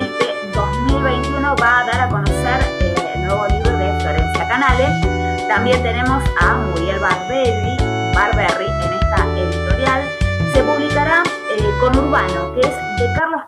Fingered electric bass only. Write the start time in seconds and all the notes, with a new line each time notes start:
0.55 C#2
0.89 D2
1.93 F#2
2.11 D3
2.27 D2
2.81 F#2
2.96 muted fingered electric bass stroke
3.15 D2
3.50 D#2
3.65 E2
4.69 E2
4.88 E3
5.03 E2
5.38 muted fingered electric bass stroke
5.57 G2
5.73 E2
6.07 C#2
6.41 D2
7.29 muted fingered electric bass stroke
7.45 F#2
7.79 A2
8.33 A1
8.67 C#2
9.02 D#2
9.17 E2
10.22 F#2
10.40 E3
10.55 A2
10.90 A1
11.60 C#2
11.94 D2
12.97 F#2
13.16 D3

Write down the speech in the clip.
este 2021 va a dar a conocer eh, el nuevo libro de Florencia Canale. También tenemos a Muriel Barberry, Barberry en esta editorial. Se publicará eh, con Urbano, que es de Carlos